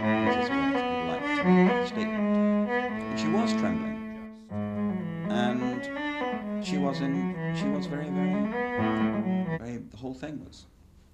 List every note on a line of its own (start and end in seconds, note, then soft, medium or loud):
0.02 0.26 A2 loud
0.26 0.51 B3 medium
0.50 0.74 C#4 medium
0.75 1.22 B3 medium
1.21 1.45 D4 medium
1.44 1.69 F#3 loud
1.69 1.93 B3 medium
1.94 2.18 A3 medium
2.18 2.68 G#3 medium
2.68 2.93 B3 medium
2.92 3.65 A2 medium
2.92 4.20 A3 medium
4.50 4.75 G#2 medium
4.75 4.88 G#3 medium
4.89 5.01 F#3 medium
5.01 5.25 E3 medium
5.25 5.49 G#3 medium
5.48 5.61 A3 medium
5.61 5.73 B3 medium
5.72 5.97 C#4 medium
5.96 6.20 D4 medium
6.21 6.32 B3 medium
6.32 6.44 A3 soft
6.43 6.66 G#3 medium
6.66 6.90 F#3 medium
6.90 7.13 E3 medium
7.14 7.38 F#3 medium
7.36 7.60 E3 medium
7.60 7.73 G#3 medium
7.73 7.85 F#3 medium
7.84 8.08 E3 medium
8.08 8.31 F#3 medium
8.33 8.44 G#3 medium
8.45 8.55 A3 medium
8.54 8.77 B3 medium
8.78 9.01 A2 medium
9.00 9.05 A3 medium
9.13 9.18 G#3 medium
9.23 9.46 F#3 medium
9.47 9.59 E3 medium